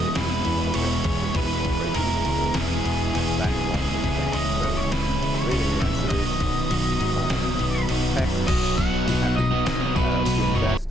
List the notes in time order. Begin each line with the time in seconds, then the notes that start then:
Already playing: E2 E3 G#3 B3 E4 G#4 D#5
0.15 E1 E3 G#3 B3 E4 G#4 B4, snare, crash
0.44 E2 G#3 B3 E4, crash
0.74 E1 E3 G#3 B3 E4 G#4 C#5, crash
1.04 E1 E3 G#3 B3 G#4, kick, crash
1.34 E1 E2 B2 E3 G#3 B3 E4 G#4 B4, kick, crash
1.64 B3, kick, crash
1.94 E1 E3 G#3 B3 E4 G#4 A#4, crash
2.24 C#2 E3 G#3 B3 G#4, crash
2.54 E1 E3 G#3 B3 E4 G#4, snare, crash
2.84 E1 G#3 B3 E4, crash
3.14 E1 E3 G#3 B3 E4 G#4, crash
3.44 B1 E3 G#3 B3 G#4, kick, crash
3.74 C#2 C#3 E3 G#3 C#4 E4 G#4, kick, crash
4.03 C#2 B3, kick, crash
4.33 C#2 C#3 E3 G#3 C#4 E4 G#4 D#5, crash
4.63 G#3 C#4 E4, crash
4.77 C#5
4.91 C#2 C#3 E3 G#3 C#4 E4 B4, snare, crash
5.22 C#3 G#3 B3 C#4 E4, crash
5.35 C#5
5.50 C#2 C#3 E3 C#5, crash
5.54 G#3 C#4 E4
5.80 A#1 G#3 B3 C#4 E4 E5, kick, snare, crash
6.08 B1 B2 D#3 F#3 D#5, kick, crash
6.13 B3 D#4 F#4
6.40 B3, kick, crash
6.70 B1 D#3 F#3 B3 D#4 F#4, crash
7.00 G#2 B3 D#4 F#4, crash
7.28 B1 B2 D#3 F#3 B3 D#4 F#4, snare, crash
7.59 B1 F#3 B3 D#4, crash
7.88 B1 D#3 F#3 B3 D#4 F#4, crash
8.18 F#2 B3 D#4 F#4, kick, snare, crash
8.47 B1 B2 F#3 B3 D#4 F#4 D#5, kick, open hi-hat, crash, tambourine
8.77 B2 F#3 B3 D#4 F#5, kick, tambourine
8.92 F#3 B3 D#4
9.07 B1 B2 F#3 B3 D#4 F#4, open hi-hat, tambourine
9.21 B3 D#4 F#4
9.36 B1 D#4 D#5, muted overdriven electric guitar stroke, tambourine
9.51 F#3 B3 D#4 F#4
9.66 B2 B3 D#5, snare, open hi-hat, tambourine
9.81 F#3 B3 D#4 F#4
9.94 B1 B2 F#3 B3 D#4 B4, kick, tambourine
9.98 F#4
10.12 snare
10.25 B1 B2 F#3 B3 D#4 F#4, open hi-hat, tambourine
10.40 F#3 B3 D#4 F#4
10.54 F#1 B2 F#3 B3 D#4 C#5, tambourine
10.58 F#4
10.68 F#3 D#4 F#4
10.72 B3 D#4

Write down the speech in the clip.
it, it was never going to break even for them, and that environment changed. So, really, the answer is um, test, be happy uh, to invest